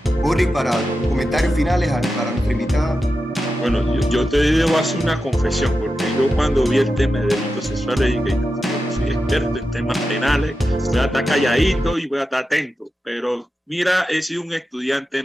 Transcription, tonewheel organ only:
0.04 0.52 G2 medium
0.04 0.52 D3 medium
0.04 0.52 A#3 medium
0.04 0.53 F4 medium
0.04 0.53 A4 medium
0.04 0.53 C5 loud
0.56 1.37 G2 medium
0.56 1.38 D3 medium
0.56 1.38 A#3 medium
0.56 1.38 F4 medium
0.56 1.38 A4 medium
0.56 1.38 C5 loud
1.37 1.67 A#2 medium
1.37 1.68 G#3 medium
1.37 1.68 C#4 medium
1.37 1.69 D#4 medium
1.37 1.69 C5 loud
1.69 2.31 A#2 medium
1.69 2.31 G#3 medium
1.69 2.31 C#4 medium
1.69 2.32 D#4 medium
1.69 2.32 C5 loud
2.34 2.66 A#2 medium
2.34 2.66 G#3 medium
2.34 2.67 C#4 medium
2.34 2.67 D#4 medium
2.34 2.67 C5 medium
2.67 2.99 C3 medium
2.67 2.99 A#3 medium
2.67 2.99 D#4 medium
2.67 3.00 F4 medium
2.67 3.00 D5 medium
3.01 3.32 C3 medium
3.01 3.33 A#3 medium
3.01 3.33 D#4 medium
3.01 3.33 F4 medium
3.01 3.34 D5 loud
3.35 4.27 C3 medium
3.35 4.27 A#3 medium
3.35 4.28 D#4 medium
3.35 4.28 F4 medium
3.35 4.28 D5 loud
4.51 5.12 C3 medium
4.51 5.12 A#3 medium
4.51 5.12 D#4 medium
4.51 5.13 F4 medium
4.51 5.13 D5 loud
5.32 5.79 G2 medium
5.32 5.80 D3 medium
5.32 5.80 A#3 medium
5.32 5.80 F4 medium
5.32 5.80 A4 medium
5.32 5.81 C5 loud
5.84 6.65 G2 medium
5.84 6.65 D3 medium
5.84 6.65 A#3 medium
5.84 6.66 F4 medium
5.84 6.66 A4 medium
5.84 6.66 C5 loud
6.64 6.95 A#2 medium
6.64 6.95 G#3 medium
6.64 6.96 C#4 medium
6.64 6.96 D#4 medium
6.64 6.97 C5 loud
6.96 7.58 A#2 medium
6.96 7.59 G#3 medium
6.96 7.59 C#4 medium
6.96 7.59 D#4 medium
6.96 7.60 C5 loud
7.62 7.93 A#2 medium
7.62 7.94 G#3 medium
7.62 7.94 C#4 medium
7.62 7.94 D#4 medium
7.62 7.95 C5 medium
7.94 8.26 C3 medium
7.94 8.26 A#3 medium
7.94 8.27 D#4 medium
7.94 8.27 F4 medium
7.94 8.27 D5 medium
8.29 8.60 C3 loud
8.29 8.60 A#3 medium
8.29 8.61 D#4 medium
8.29 8.61 F4 medium
8.29 8.61 D5 loud
8.63 9.55 C3 medium
8.63 9.55 A#3 medium
8.63 9.55 D#4 medium
8.63 9.56 F4 medium
8.63 9.56 D5 loud
9.78 10.39 C3 medium
9.78 10.40 A#3 medium
9.78 10.40 D#4 medium
9.78 10.40 F4 medium
9.78 10.41 D5 loud
10.59 11.07 G2 medium
10.59 11.07 D3 medium
10.59 11.07 A#3 medium
10.59 11.08 F4 medium
10.59 11.08 A4 medium
10.59 11.08 C5 loud
11.11 11.92 G2 medium
11.11 11.92 D3 medium
11.11 11.93 A#3 medium
11.11 11.93 F4 medium
11.11 11.93 A4 medium
11.11 11.93 C5 loud

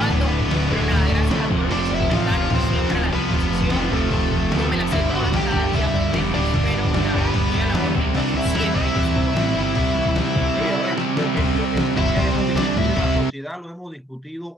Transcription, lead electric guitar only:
0.00 0.67 B3 medium
0.00 0.74 B4 medium
0.71 1.47 A3 medium
0.71 1.47 A4 medium
1.72 1.90 D4 medium
1.72 1.93 D5 medium
1.94 2.11 E4 medium
1.94 2.11 E5 medium
2.13 2.49 F4 medium
2.13 2.53 F5 medium
2.55 2.90 C4 medium
2.55 2.91 C5 loud
3.14 3.89 B3 medium
3.14 3.95 B4 medium
3.91 4.68 A3 medium
3.91 4.69 A4 medium
4.93 5.11 E4 medium
4.93 5.14 E5 medium
5.15 5.33 F#4 medium
5.15 5.34 F#5 medium
5.37 5.73 G4 medium
5.37 5.75 G5 loud
5.75 6.12 E4 medium
5.75 6.12 E5 loud
6.34 7.11 D4 medium
6.34 7.17 D5 loud
7.18 7.93 B3 medium
7.18 7.93 B4 medium
8.17 8.35 D4 medium
8.17 8.37 D5 medium
8.37 8.74 E4 medium
8.37 8.74 E5 loud
8.75 10.93 E4 medium
8.75 10.92 E5 medium
11.98 12.16 E4 medium
11.98 12.18 E5 loud
12.17 12.54 C4 medium
12.17 12.56 C5 medium
12.56 12.75 D4 medium
12.56 12.77 D5 medium
12.78 13.15 E4 medium
12.78 13.15 E5 medium

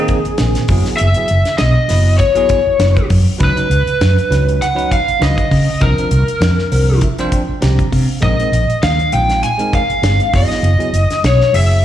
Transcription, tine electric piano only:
0.00 0.17 D#3 loud
0.00 0.18 A#3 loud
0.00 0.18 C4 loud
0.00 0.18 D#4 loud
0.27 0.33 C4 soft
0.27 0.34 G#4 soft
0.40 0.63 D#3 medium
0.40 0.63 A#3 medium
0.40 0.64 C4 medium
0.40 0.64 G#4 medium
0.69 1.06 F#3 medium
0.69 1.07 B3 medium
0.69 1.07 E4 medium
0.69 1.07 G#4 medium
1.16 1.26 F#3 medium
1.16 1.27 B3 medium
1.16 1.27 E4 medium
1.16 1.27 G#4 medium
1.30 1.38 G#4 soft
1.88 2.23 F#3 medium
1.88 2.24 B3 medium
1.88 2.24 E4 medium
1.88 2.24 B4 medium
2.35 2.58 F#3 medium
2.35 2.58 B3 medium
2.35 2.59 E4 medium
2.35 2.59 G#4 loud
2.65 2.72 E4 soft
2.65 2.73 G#4 soft
2.78 3.03 F#3 medium
2.78 3.03 B3 medium
2.78 3.03 E4 medium
2.78 3.03 B4 medium
3.08 3.17 E4 soft
3.08 3.18 A#4 soft
3.38 3.52 F#3 medium
3.38 3.52 C#4 medium
3.38 3.52 D#4 medium
3.38 3.52 B4 medium
3.56 3.67 F#3 medium
3.56 3.67 C#4 medium
3.56 3.67 D#4 medium
3.56 3.68 B4 medium
3.70 3.78 D#4 soft
3.70 3.79 B4 soft
4.30 4.65 F#3 medium
4.30 4.65 C#4 medium
4.30 4.65 D#4 medium
4.30 4.65 B4 medium
4.75 4.98 F#3 medium
4.75 4.98 C#4 medium
4.75 4.99 D#4 medium
4.75 4.99 B4 loud
5.05 5.13 D#4 soft
5.05 5.14 B4 soft
5.19 5.44 F#3 medium
5.19 5.44 C#4 medium
5.19 5.44 D#4 medium
5.19 5.44 B4 medium
5.51 5.59 D#4 soft
5.51 5.60 B4 soft
5.80 5.93 F3 medium
5.80 5.94 C4 medium
5.80 5.94 D4 medium
5.80 5.94 A#4 medium
5.98 6.08 F3 medium
5.98 6.09 C4 medium
5.98 6.09 D4 medium
5.98 6.09 A#4 medium
6.14 6.21 A4 soft
6.71 7.06 F3 medium
6.71 7.06 C4 medium
6.71 7.06 D4 medium
6.71 7.06 A#4 medium
6.71 6.87 C5 medium
6.89 7.02 D5 medium
7.04 7.18 E5 medium
7.19 7.41 F3 loud
7.19 7.41 C4 loud
7.19 7.41 D4 loud
7.19 7.41 C5 loud
7.19 7.32 F5 medium
7.33 7.61 G5 medium
7.48 7.55 D4 soft
7.48 7.56 A4 soft
7.61 7.85 F3 medium
7.61 7.85 C4 medium
7.61 7.85 D4 medium
7.61 7.86 G4 medium
7.61 7.90 A#5 medium
7.92 8.00 D4 soft
7.92 8.01 A#4 soft
7.92 8.21 F5 medium
8.21 8.34 G#3 medium
8.21 8.34 C4 medium
8.21 8.35 D#4 medium
8.21 8.35 A#4 medium
8.39 8.49 G#3 medium
8.39 8.50 C4 medium
8.39 8.50 D#4 medium
8.39 8.50 A#4 medium
8.52 8.61 D#4 soft
8.52 8.61 A#4 soft
9.12 9.47 G#3 medium
9.12 9.47 C4 medium
9.12 9.48 D#4 soft
9.12 9.48 F4 medium
9.58 9.81 G#3 medium
9.58 9.81 C4 medium
9.58 9.82 D#4 medium
9.58 9.82 A#4 medium
9.89 9.96 D#4 soft
9.89 9.97 A#4 soft
10.02 10.26 G#3 medium
10.02 10.26 C4 medium
10.02 10.26 D#4 medium
10.02 10.27 G#4 medium
10.33 10.70 F#3 medium
10.33 10.70 B3 medium
10.33 10.71 E4 medium
10.33 10.71 G#4 medium
10.78 10.90 F#3 medium
10.78 10.90 B3 medium
10.78 10.90 E4 medium
10.78 10.90 G#4 medium
11.53 11.84 F#3 medium
11.53 11.84 B3 soft
11.53 11.84 E4 medium
11.53 11.84 G#4 medium

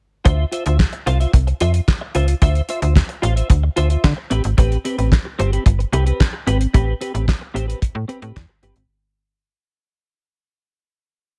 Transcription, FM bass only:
0.25 0.45 D2 loud
0.66 0.86 D2 loud
1.07 1.26 C2 loud
1.34 1.53 C2 medium
1.61 1.80 F2 medium
2.15 2.34 C#2 medium
2.42 2.61 D2 loud
2.82 3.02 D2 loud
3.23 3.42 A1 loud
3.50 3.69 D2 loud
3.78 3.97 D2 medium
4.04 4.14 D3 loud
4.31 4.41 A1 medium
4.45 4.54 G#1 medium
4.58 4.77 A1 loud
4.98 5.18 A1 medium
5.40 5.59 G1 medium
5.66 5.85 G1 medium
5.93 6.12 C2 loud
6.47 6.66 G#1 loud
6.74 6.94 A1 loud
7.15 7.34 A1 medium
7.55 7.74 A1 medium
7.95 8.05 A2 loud
8.22 8.32 A2 loud
8.36 8.46 E2 loud
8.63 8.73 G1 medium
8.76 8.86 G#1 medium

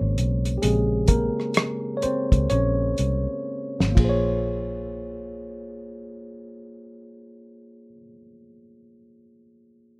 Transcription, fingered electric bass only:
0.01 0.15 G#1 medium
0.18 0.57 B1 medium
0.63 1.29 A#1 medium
2.04 muted fingered electric bass stroke soft
2.32 2.48 C#2 medium
2.51 2.93 A#1 medium
2.99 3.26 C2 medium
3.81 3.96 G#1 medium
3.97 7.96 A#1 medium

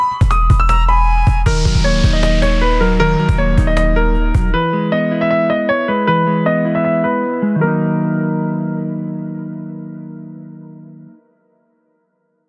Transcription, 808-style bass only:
0.21 0.49 E1 loud
0.50 1.24 E1 loud
1.27 1.45 E1 loud
1.46 1.64 D#1 loud
1.65 1.74 D#1 loud
1.75 1.96 D#1 loud
1.94 2.03 C#1 loud
2.04 3.15 D#1 loud
3.29 3.56 D#1 loud
3.58 4.31 D#1 loud
4.35 4.53 D#1 loud

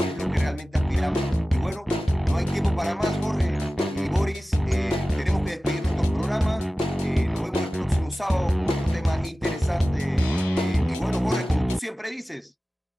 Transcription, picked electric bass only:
0.19 0.26 F#2 medium
0.27 0.44 F#1 medium
0.76 0.92 F#1 medium
0.94 1.11 F#2 medium
1.12 1.29 C#2 medium
1.33 1.40 A1 medium
1.51 1.68 F#1 medium
1.87 1.96 A1 medium
2.08 2.41 F#1 medium
2.45 2.62 F#1 medium
2.65 2.73 G1 loud
2.82 2.91 G2 medium
3.01 3.44 G1 medium
3.49 3.66 D2 medium
3.78 3.86 G2 loud
3.96 4.04 G2 medium
4.06 4.22 G1 medium
4.53 4.70 G1 medium
4.72 4.89 G2 medium
4.89 5.07 F#1 medium
5.10 5.18 D2 medium
5.28 5.45 G1 loud
5.65 5.73 D2 loud
5.85 6.22 G1 medium
6.22 6.39 C#2 medium
6.41 6.49 F#1 loud
6.59 6.68 F#2 medium
6.78 7.21 F#1 medium
7.25 7.42 A1 medium
7.54 7.62 F#2 medium
7.73 7.81 F#2 medium
7.83 7.99 F#1 medium
8.30 8.47 F#1 loud
8.49 8.65 F#2 medium
8.67 8.84 C#2 medium
8.86 8.95 A1 medium
9.05 9.22 F#1 medium
9.42 9.51 A1 medium
9.62 9.96 F#1 medium
9.97 10.15 F#1 medium
10.18 10.35 B1 loud
10.35 10.70 F#2 loud
10.75 10.81 B1 medium
10.82 10.91 E2 medium
11.01 11.27 B1 medium
11.31 11.39 B2 loud
11.50 11.75 B1 medium

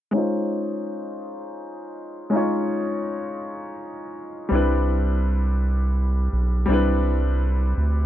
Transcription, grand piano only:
0.11 2.27 G#3 medium
0.11 2.28 C#4 medium
0.11 2.28 D#4 medium
0.16 2.29 F4 soft
0.16 2.30 C5 medium
2.30 4.45 G#3 medium
2.30 4.46 C#4 medium
2.30 4.47 D#4 soft
2.35 4.48 F4 medium
2.35 4.48 C#5 medium
4.49 6.64 G3 medium
4.49 6.64 C4 medium
4.49 6.65 D4 medium
4.54 6.66 E4 medium
4.54 6.67 B4 medium
6.66 8.05 G3 medium
6.66 8.05 C4 medium
6.66 8.05 D4 medium
6.72 8.05 E4 medium
6.72 8.05 B4 medium

